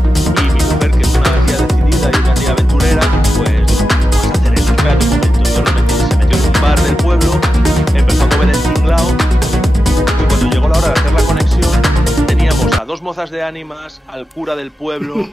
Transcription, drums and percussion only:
0.15 open hi-hat, maracas
0.26 closed hi-hat, maracas
0.37 kick, clap, closed hi-hat, maracas
0.49 maracas
0.59 open hi-hat, maracas
0.70 closed hi-hat, maracas
0.81 kick, closed hi-hat, maracas
0.93 maracas
1.04 kick, open hi-hat, maracas
1.14 clap, closed hi-hat, maracas
1.25 kick, clap, closed hi-hat, maracas
1.48 open hi-hat, maracas
1.58 closed hi-hat, maracas
1.69 kick, closed hi-hat, maracas
1.92 open hi-hat, maracas
2.03 closed hi-hat, maracas
2.14 kick, clap, closed hi-hat, maracas
2.25 maracas
2.36 open hi-hat, maracas
2.46 closed hi-hat, maracas
2.57 kick, closed hi-hat, maracas
2.69 maracas
2.80 kick, open hi-hat, maracas
2.91 closed hi-hat, maracas
3.02 kick, clap, closed hi-hat, maracas
3.24 open hi-hat, maracas
3.34 closed hi-hat, maracas
3.46 kick, closed hi-hat, maracas
3.68 open hi-hat, maracas
3.79 closed hi-hat, maracas
3.90 kick, clap, closed hi-hat, maracas
4.01 maracas
4.12 open hi-hat, maracas
4.23 closed hi-hat, maracas
4.34 kick, closed hi-hat, maracas
4.46 closed hi-hat, maracas
4.56 kick, open hi-hat, maracas
4.67 clap, closed hi-hat, maracas
4.78 kick, clap, closed hi-hat, maracas
5.01 open hi-hat, maracas
5.12 closed hi-hat, maracas
5.23 kick, closed hi-hat, maracas
5.34 maracas
5.45 open hi-hat, maracas
5.56 closed hi-hat, maracas
5.67 kick, clap, closed hi-hat, maracas
5.78 maracas
5.89 open hi-hat, maracas
6.00 closed hi-hat, maracas
6.11 kick, closed hi-hat, maracas
6.22 maracas
6.33 kick, open hi-hat, maracas
6.44 closed hi-hat, maracas
6.55 kick, clap, closed hi-hat, maracas
6.77 cross-stick, open hi-hat, maracas
6.88 closed hi-hat, maracas
6.99 kick, closed hi-hat, maracas
7.21 open hi-hat, maracas
7.32 closed hi-hat, maracas
7.43 kick, clap, closed hi-hat, maracas
7.54 maracas
7.65 cross-stick, open hi-hat, maracas
7.76 closed hi-hat, maracas
7.87 kick, closed hi-hat, maracas
7.98 maracas
8.09 kick, open hi-hat, maracas
8.21 clap, closed hi-hat, maracas
8.31 kick, clap, closed hi-hat, maracas
8.54 open hi-hat, maracas
8.65 closed hi-hat, maracas
8.76 kick, closed hi-hat, maracas
8.98 open hi-hat, maracas
9.09 closed hi-hat, maracas
9.20 kick, clap, closed hi-hat, maracas
9.31 maracas
9.42 cross-stick, open hi-hat, maracas
9.53 closed hi-hat, maracas
9.64 kick, closed hi-hat, maracas
9.75 maracas
9.86 kick, open hi-hat, maracas
9.97 closed hi-hat, maracas
10.08 kick, clap, closed hi-hat, maracas
10.30 cross-stick, open hi-hat, maracas
10.41 closed hi-hat, maracas
10.52 kick, closed hi-hat, maracas
10.74 open hi-hat, maracas
10.85 closed hi-hat, maracas
10.96 kick, clap, closed hi-hat, maracas
11.07 maracas
11.18 cross-stick, open hi-hat, maracas
11.29 closed hi-hat, maracas
11.40 kick, closed hi-hat, maracas
11.51 closed hi-hat, maracas
11.62 kick, open hi-hat, maracas
11.73 clap, closed hi-hat, maracas
11.84 kick, clap, closed hi-hat, maracas
11.96 maracas
12.06 open hi-hat, maracas
12.17 closed hi-hat, maracas
12.29 kick, closed hi-hat, maracas
12.40 closed hi-hat, maracas
12.51 cross-stick, open hi-hat, maracas
12.62 closed hi-hat, maracas
12.73 kick, clap, closed hi-hat, maracas

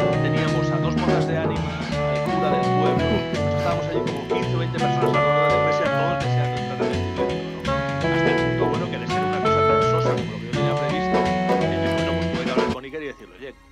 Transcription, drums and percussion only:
0.00 ride
0.13 ride
0.35 snare
0.47 hi-hat pedal, ride
0.71 kick
0.96 snare
1.07 snare
1.20 hi-hat pedal, mid tom
1.32 mid tom
1.44 mid tom
1.56 kick, crash
1.68 snare
1.80 snare
1.92 hi-hat pedal, ride
2.15 ride
2.27 snare
2.50 kick
2.63 hi-hat pedal, ride
2.86 ride
2.99 ride
3.34 hi-hat pedal, ride
3.58 snare
3.71 ride
4.07 hi-hat pedal, ride
4.29 ride
4.42 ride
4.78 hi-hat pedal, ride
5.01 ride
5.14 ride
5.50 hi-hat pedal, ride
5.73 ride
5.85 ride
6.08 kick
6.20 hi-hat pedal, ride
6.44 ride
6.57 ride
6.81 snare
6.93 hi-hat pedal, ride
7.16 kick, ride
7.29 ride
7.65 hi-hat pedal, ride
7.89 ride
8.01 ride
8.13 snare
8.25 snare
8.38 hi-hat pedal, ride
8.61 kick
8.74 ride
9.10 hi-hat pedal, ride
9.33 ride
9.46 ride
9.69 kick
9.81 hi-hat pedal, ride
10.05 snare
10.17 ride
10.53 hi-hat pedal, ride
10.77 ride
10.89 ride
11.13 snare
11.25 hi-hat pedal, ride
11.49 snare, ride
11.61 ride
11.85 snare
11.98 hi-hat pedal, ride
12.22 ride
12.33 snare
12.45 snare
12.57 snare
12.69 snare, hi-hat pedal

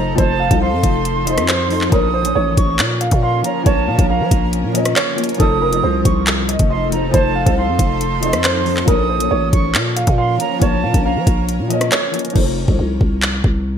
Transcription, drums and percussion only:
0.18 kick, closed hi-hat
0.51 kick, closed hi-hat
0.83 kick, closed hi-hat
1.05 closed hi-hat
1.27 closed hi-hat
1.38 cross-stick, closed hi-hat
1.49 clap, closed hi-hat
1.70 open hi-hat
1.81 clap
1.92 kick, closed hi-hat
2.25 closed hi-hat
2.57 kick, closed hi-hat
2.79 clap, closed hi-hat
3.01 closed hi-hat
3.11 kick, closed hi-hat
3.44 closed hi-hat
3.66 kick, closed hi-hat
3.99 kick, closed hi-hat
4.31 kick, closed hi-hat
4.53 closed hi-hat
4.75 closed hi-hat
4.85 cross-stick, closed hi-hat
4.96 clap, closed hi-hat
5.18 closed hi-hat
5.24 closed hi-hat
5.29 closed hi-hat
5.34 closed hi-hat
5.40 kick, closed hi-hat
5.73 closed hi-hat
6.05 kick, closed hi-hat
6.27 clap, closed hi-hat
6.49 closed hi-hat
6.59 kick, closed hi-hat
6.92 closed hi-hat
7.14 kick, closed hi-hat
7.46 kick, closed hi-hat
7.79 kick, closed hi-hat
8.01 closed hi-hat
8.23 closed hi-hat
8.33 cross-stick, closed hi-hat
8.44 clap, closed hi-hat
8.66 open hi-hat
8.77 clap
8.88 kick, closed hi-hat
9.20 closed hi-hat
9.53 kick, closed hi-hat
9.75 clap, closed hi-hat
9.97 closed hi-hat
10.07 kick, closed hi-hat
10.40 closed hi-hat
10.62 kick, closed hi-hat
10.94 kick, closed hi-hat
11.27 kick, closed hi-hat
11.49 closed hi-hat
11.70 closed hi-hat
11.81 cross-stick, closed hi-hat
11.92 clap, closed hi-hat
12.14 closed hi-hat
12.19 closed hi-hat
12.25 closed hi-hat
12.30 closed hi-hat
12.36 kick, crash
12.68 kick
13.01 kick
13.23 clap
13.44 kick

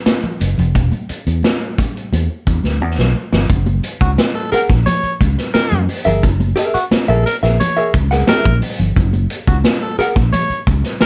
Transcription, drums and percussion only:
0.06 snare, closed hi-hat, high conga
0.23 closed hi-hat, high conga, low conga
0.40 closed hi-hat, muted conga
0.58 closed hi-hat, low conga
0.75 kick, closed hi-hat, muted conga
0.92 closed hi-hat, high conga
1.09 closed hi-hat
1.27 closed hi-hat
1.43 snare, closed hi-hat, muted conga, high conga
1.62 closed hi-hat
1.78 kick, closed hi-hat, muted conga
1.97 closed hi-hat
2.13 closed hi-hat, muted conga, high conga
2.47 kick, closed hi-hat, muted conga
2.64 snare, closed hi-hat, high conga
2.81 muted conga, high conga
2.98 snare, high conga, low conga
3.15 muted conga
3.32 snare, low conga
3.50 kick, closed hi-hat, muted conga
3.66 closed hi-hat, high conga
3.83 closed hi-hat, muted conga
4.01 kick, closed hi-hat
4.18 snare, closed hi-hat, muted conga, high conga
4.35 closed hi-hat
4.53 closed hi-hat, muted conga
4.70 kick, snare, closed hi-hat
4.87 closed hi-hat, muted conga, high conga, low conga
5.04 closed hi-hat
5.21 kick, closed hi-hat, muted conga
5.38 snare, closed hi-hat
5.54 snare, closed hi-hat, muted conga, high conga
5.72 closed hi-hat, high conga, low conga
5.89 open hi-hat, muted conga
6.06 closed hi-hat, low conga
6.23 kick, closed hi-hat
6.40 closed hi-hat, high conga
6.57 closed hi-hat
6.75 closed hi-hat
6.91 snare, closed hi-hat, high conga
7.27 closed hi-hat
7.44 snare, closed hi-hat
7.60 closed hi-hat, muted conga, high conga, low conga
7.77 closed hi-hat
7.94 kick, closed hi-hat, muted conga
8.11 snare, closed hi-hat
8.27 snare, closed hi-hat, muted conga, high conga
8.44 kick, closed hi-hat, high conga, low conga
8.62 open hi-hat
8.79 closed hi-hat, low conga
8.96 kick, closed hi-hat, muted conga
9.13 closed hi-hat, high conga
9.30 closed hi-hat
9.47 kick, closed hi-hat
9.64 snare, closed hi-hat, high conga
10.00 closed hi-hat
10.16 kick, snare, closed hi-hat
10.33 closed hi-hat, high conga, low conga
10.50 closed hi-hat
10.67 kick, closed hi-hat, muted conga
10.84 snare, closed hi-hat
11.01 snare, closed hi-hat, muted conga, high conga

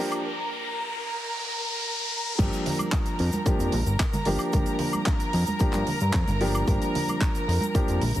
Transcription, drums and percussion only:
0.12 closed hi-hat, high woodblock
2.39 kick, closed hi-hat, crash, high conga, shaker
2.53 closed hi-hat, shaker
2.66 open hi-hat, low conga
2.79 closed hi-hat, high conga, high woodblock, shaker
2.92 kick, clap, closed hi-hat, shaker
3.06 closed hi-hat, shaker
3.19 open hi-hat
3.32 closed hi-hat, high conga, shaker
3.46 kick, closed hi-hat, shaker
3.60 closed hi-hat, shaker
3.72 open hi-hat, high conga, low conga
3.86 closed hi-hat, shaker
4.00 kick, clap, closed hi-hat, shaker
4.13 closed hi-hat, high conga, low conga, shaker
4.25 open hi-hat
4.39 closed hi-hat, high woodblock, shaker
4.53 kick, closed hi-hat, high conga, shaker
4.66 closed hi-hat, shaker
4.79 open hi-hat, low conga
4.93 closed hi-hat, high conga, high woodblock, shaker
5.06 kick, clap, closed hi-hat, shaker
5.20 closed hi-hat, shaker
5.33 open hi-hat
5.47 closed hi-hat, high conga, shaker
5.59 kick, closed hi-hat, shaker
5.73 clap, closed hi-hat, shaker
5.87 open hi-hat, high conga, low conga
6.00 closed hi-hat, shaker
6.13 kick, clap, closed hi-hat, shaker
6.27 closed hi-hat, high conga, low conga, shaker
6.41 open hi-hat
6.55 closed hi-hat, high woodblock, shaker
6.68 kick, closed hi-hat, high conga, shaker
6.82 closed hi-hat, shaker
6.95 open hi-hat, low conga
7.08 closed hi-hat, high conga, high woodblock, shaker
7.21 kick, clap, closed hi-hat, shaker
7.35 closed hi-hat, shaker
7.49 open hi-hat
7.61 closed hi-hat, high conga, shaker
7.75 kick, closed hi-hat, shaker
7.88 closed hi-hat, shaker
8.02 open hi-hat, high conga, low conga
8.15 closed hi-hat, shaker

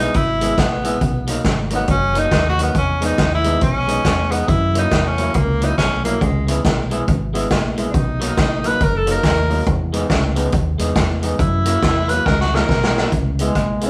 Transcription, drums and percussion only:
0.14 kick, closed hi-hat
0.41 closed hi-hat
0.58 kick, snare, closed hi-hat
0.84 closed hi-hat
1.01 kick, closed hi-hat
1.27 closed hi-hat
1.44 kick, snare, closed hi-hat
1.70 closed hi-hat
1.88 kick, closed hi-hat
2.15 closed hi-hat
2.31 kick, snare, closed hi-hat
2.59 closed hi-hat
2.75 kick, closed hi-hat
3.02 closed hi-hat
3.18 kick, snare, closed hi-hat
3.44 closed hi-hat
3.61 kick, closed hi-hat
3.88 closed hi-hat
4.05 kick, snare, closed hi-hat
4.32 closed hi-hat
4.48 kick, closed hi-hat
4.75 closed hi-hat
4.91 kick, snare, closed hi-hat
5.18 closed hi-hat
5.34 kick, closed hi-hat
5.62 closed hi-hat
5.78 kick, snare, closed hi-hat
6.05 closed hi-hat
6.21 kick, closed hi-hat
6.48 closed hi-hat
6.64 kick, snare, closed hi-hat
6.91 closed hi-hat
7.08 kick, closed hi-hat
7.35 closed hi-hat
7.50 kick, snare, closed hi-hat
7.77 closed hi-hat
7.94 kick, closed hi-hat
8.21 closed hi-hat
8.37 kick, snare, closed hi-hat
8.64 closed hi-hat
8.80 kick, closed hi-hat
9.07 closed hi-hat
9.23 kick, snare, closed hi-hat
9.50 open hi-hat
9.67 kick, closed hi-hat
9.93 closed hi-hat
10.10 kick, snare, closed hi-hat
10.36 closed hi-hat
10.52 kick, closed hi-hat
10.79 closed hi-hat
10.95 kick, snare, closed hi-hat
11.23 closed hi-hat
11.39 kick, closed hi-hat
11.65 closed hi-hat
11.83 kick, snare, closed hi-hat
12.09 closed hi-hat
12.26 kick, snare
12.40 snare
12.55 snare
12.69 kick, snare
12.83 snare
12.98 snare
13.12 kick, closed hi-hat
13.39 closed hi-hat
13.55 kick, cross-stick, closed hi-hat
13.81 closed hi-hat

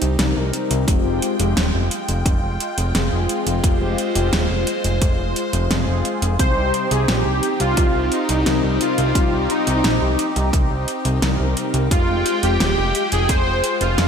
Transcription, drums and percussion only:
0.02 closed hi-hat
0.19 snare, closed hi-hat
0.53 closed hi-hat
0.71 closed hi-hat
0.88 kick, closed hi-hat
1.22 closed hi-hat
1.40 closed hi-hat
1.57 snare, closed hi-hat
1.91 closed hi-hat
2.09 closed hi-hat
2.26 kick, closed hi-hat
2.60 closed hi-hat
2.78 closed hi-hat
2.95 snare, closed hi-hat
3.29 closed hi-hat
3.47 closed hi-hat
3.64 kick, closed hi-hat
3.98 closed hi-hat
4.16 closed hi-hat
4.33 snare, closed hi-hat
4.67 closed hi-hat
4.84 closed hi-hat
5.02 kick, closed hi-hat
5.36 closed hi-hat
5.53 closed hi-hat
5.71 snare, closed hi-hat
6.05 closed hi-hat
6.22 closed hi-hat
6.39 kick, closed hi-hat
6.74 closed hi-hat
6.91 closed hi-hat
7.08 snare, closed hi-hat
7.43 closed hi-hat
7.60 closed hi-hat
7.77 kick, closed hi-hat
8.12 closed hi-hat
8.29 closed hi-hat
8.46 snare, closed hi-hat
8.81 closed hi-hat
8.98 closed hi-hat
9.15 kick, closed hi-hat
9.50 closed hi-hat
9.67 closed hi-hat
9.84 snare, closed hi-hat
10.19 closed hi-hat
10.36 closed hi-hat
10.53 kick, closed hi-hat
10.88 closed hi-hat
11.05 closed hi-hat
11.22 snare, closed hi-hat
11.57 closed hi-hat
11.74 closed hi-hat
11.91 kick, closed hi-hat
12.26 closed hi-hat
12.43 closed hi-hat
12.60 snare, closed hi-hat
12.95 closed hi-hat
13.12 closed hi-hat
13.29 kick, closed hi-hat
13.64 closed hi-hat
13.81 closed hi-hat
13.98 snare, closed hi-hat

